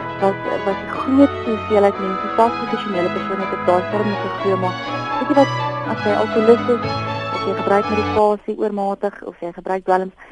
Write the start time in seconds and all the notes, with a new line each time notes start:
Already playing: E1 E2 G#3 E4 B4 B5
0.08 E5
0.19 B3 G#4 D5
0.45 E1 E2 B3 G#4 C#5
0.71 B3 G#4 D5
0.94 F#1 F#2 A3 D#4 F#4 A4 D#5 D#6
1.19 D#4 A4 F#5
1.32 E5
1.42 F#1 F#2 A3 D#4 F#4 A4 D#5 D#6
1.67 D#4 A4 F#5
1.93 G#1 G#2 B3 E4 G#4 B4 D5 E6
2.19 E4 B4
2.31 C#5
2.42 G#1 G#2 B3 E4 G#4 B4 G#5 E6
2.68 E4 B4 F#5
2.92 G#1 G#2 B3 E4 G#4 B4 E5 E6
3.15 E4 B4 C#5
3.40 G#1 G#2 E4 B4 D5
3.64 E4 B4 E5
3.89 A#1 A#2 F#3 C#4 E4 F#4 A#4 C#5 C#6
4.02 G#5
4.14 E4 C#5 F#5
4.39 A#1 A#2 A#3 C#4 E4 C#5 E5
4.63 E4 C#5 F#5
4.86 B1 B2 G#3 B3 D4 E4 B4 G#5 E6
5.10 D4 B4 A5
5.35 B1 B2 F#3 D4 B4 D5 B5 D6
5.59 D4 B4 A5
5.84 G#1 G#2 E3 B3 D4 B4 E5 F#6
5.97 G#5
6.09 D4 B4 F#5
6.32 G#1 G#2 B3 D4 G#4 B4 E5 E6
6.58 D4 B4 F#5
6.82 A1 A2 E3 A3 C#4 A4 C#5 G#5 E6
7.07 C#4 A4 A5
7.32 A1 A2 A3 C#4 A4 C#6
7.57 C#4 A4 A5
7.82 F#1 F#2 A3 B3 D4 A4 B4 G#5 D6
8.06 F#5